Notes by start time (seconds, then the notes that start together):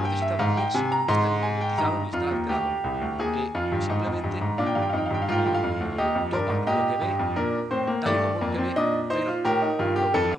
Already playing: G2 A#3
0.05 G5
0.22 E5
0.39 G#2 F5
0.57 G5
0.74 C3 G#5
0.92 A#5
1.08 G#2 G#3 C6
1.43 G#5
1.61 G5
1.78 G2 D#4 A#5
2.13 F2 F4
2.31 D#2
2.49 D2 G4
2.84 C2
3.01 D2
3.19 D#2 G#4 G#5
3.54 F2 F4
3.72 G2
3.90 G#2 D#4
4.06 F2
4.24 G2
4.41 G#2
4.58 A#2 D4 F5
4.66 G5
4.75 G2 F5
4.82 G5
4.89 F2 D#4 F5
4.97 G5
5.06 F5
5.11 G2 G5
5.22 F5
5.28 G#2 F4 G5
5.38 F5
5.46 G2 G5
5.54 F5
5.63 F2
5.80 D2
5.98 D#2 G4 D#5
6.15 F2
6.33 G2 A#4 D5
6.50 G#2
6.67 A#2 G4 D#5
7.01 G2
7.19 F2
7.36 A#2 D4 A#4
7.71 A2 C4 C5
7.87 A#3
8.05 G2 A3 D5
8.41 F2 A#3
8.58 C4
8.76 A#2 D4 D#5
9.10 D#4 C5
9.28 F4
9.45 A2 G4 A#4
9.62 D#4
9.79 G2 F4
9.96 G4
10.14 F2 A4
10.31 F4